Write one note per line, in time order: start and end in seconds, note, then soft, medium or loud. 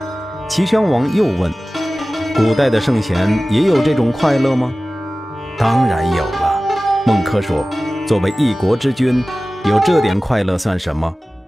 0.00 2.17 G2 soft
0.00 0.31 D3 soft
0.00 0.94 G3 medium
0.00 0.65 D#4 medium
0.32 2.80 D3 medium
0.94 1.56 G3 medium
1.56 3.44 G3 medium
1.74 1.98 D#4 medium
1.98 2.13 C#4 medium
2.13 2.34 D#4 medium
2.17 4.67 G2 soft
2.35 2.47 D#4 medium
2.47 2.75 D4 medium
2.76 3.12 C#4 medium
2.80 5.28 D3 soft
3.15 3.47 D#4 medium
3.44 4.06 G3 medium
3.44 3.66 D4 medium
3.67 3.74 D#4 medium
3.75 4.19 D4 medium
4.06 5.92 G3 medium
4.19 5.19 D#4 medium
4.68 7.15 G2 medium
5.28 7.77 D3 medium
5.58 5.64 G#4 medium
5.65 6.11 G4 medium
5.92 6.55 G3 medium
6.11 6.32 F#4 medium
6.33 6.69 G4 medium
6.55 8.40 G3 medium
6.69 6.76 G#4 medium
6.76 7.08 G4 medium
7.08 7.32 D#4 medium
7.16 9.63 G2 medium
7.32 7.47 D4 medium
7.48 7.71 D4 medium
7.71 8.62 D#4 medium
7.77 10.13 D3 medium
8.40 9.01 G3 medium
9.01 10.13 G3 medium
9.27 9.64 F#4 medium
9.64 10.13 G2 medium
9.64 9.81 G4 medium
9.82 10.10 G#4 medium
10.08 10.13 A#4 medium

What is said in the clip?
齐宣王又问。古代的圣贤也有这种快乐吗？当然有了。孟轲说：“作为一国之君，有这点快乐算什么？